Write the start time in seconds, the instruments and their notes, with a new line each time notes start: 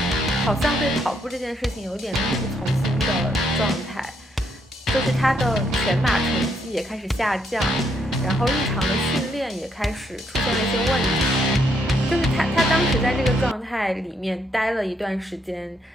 Already playing: picked electric bass F1, distorted electric guitar F2
0.11 picked electric bass D#1, distorted electric guitar D#2, kick
0.28 picked electric bass C1, distorted electric guitar C2, kick, open hi-hat
0.45 picked electric bass C1, distorted electric guitar C2
0.62 picked electric bass D#1, distorted electric guitar D#2, kick, open hi-hat
0.96 snare, open hi-hat
1.30 open hi-hat
1.64 kick, open hi-hat
1.99 open hi-hat
2.16 picked electric bass C1, distorted electric guitar C2, kick
2.33 picked electric bass C1, distorted electric guitar C2, snare, open hi-hat
2.66 picked electric bass C1, distorted electric guitar C2, open hi-hat
2.83 picked electric bass C1, distorted electric guitar C2
3.01 picked electric bass C1, distorted electric guitar C2, kick, open hi-hat
3.17 picked electric bass C1, distorted electric guitar C2
3.35 picked electric bass D#1, distorted electric guitar D#2, kick, open hi-hat
3.69 snare, open hi-hat
4.03 open hi-hat
4.38 kick, open hi-hat
4.72 open hi-hat
4.88 picked electric bass C1, distorted electric guitar C2, kick
5.06 picked electric bass C1, distorted electric guitar C2, snare, open hi-hat
5.40 picked electric bass C1, distorted electric guitar C2, open hi-hat
5.56 picked electric bass C1, distorted electric guitar C2
5.74 picked electric bass C1, distorted electric guitar C2, kick, open hi-hat
5.90 picked electric bass C1, distorted electric guitar C2
6.07 picked electric bass D#1, distorted electric guitar D#2, kick, open hi-hat
6.42 snare, open hi-hat
6.77 open hi-hat
7.10 kick, open hi-hat
7.45 open hi-hat
7.62 picked electric bass C1, distorted electric guitar C2, kick
7.78 picked electric bass C1, distorted electric guitar C2, snare, open hi-hat
8.13 picked electric bass C1, distorted electric guitar C2, open hi-hat
8.30 picked electric bass C1, distorted electric guitar C2
8.47 picked electric bass C1, distorted electric guitar C2, kick, open hi-hat
8.65 picked electric bass C1, distorted electric guitar C2
8.81 picked electric bass D#1, distorted electric guitar D#2, kick, open hi-hat
9.16 snare, open hi-hat
9.50 open hi-hat
9.84 kick, open hi-hat
10.18 open hi-hat
10.35 picked electric bass C1, distorted electric guitar C2, kick
10.53 picked electric bass G1, distorted electric guitar G2, snare, open hi-hat
10.87 picked electric bass F1, distorted electric guitar F2, kick, open hi-hat
11.04 picked electric bass D#1, distorted electric guitar D#2, kick
11.20 picked electric bass C1, distorted electric guitar C2, string section C3 G3 C4, kick, crash
11.55 picked electric bass C1, distorted electric guitar C2, kick, crash
11.90 picked electric bass C1, distorted electric guitar C2, kick, crash
12.24 picked electric bass C1, distorted electric guitar C2, kick, crash
12.58 picked electric bass C#1, distorted electric guitar C#2, snare, crash
12.92 picked electric bass C1, distorted electric guitar C2, kick, crash
13.26 picked electric bass C1, distorted electric guitar C2, kick, crash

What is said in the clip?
好像对跑步这件事情有点力不从心的状态，就是他的全马成绩也开始下降，然后日常的训练也开始出现了一些问题。嗯，就是他他当时在这个状态里面待了一段时间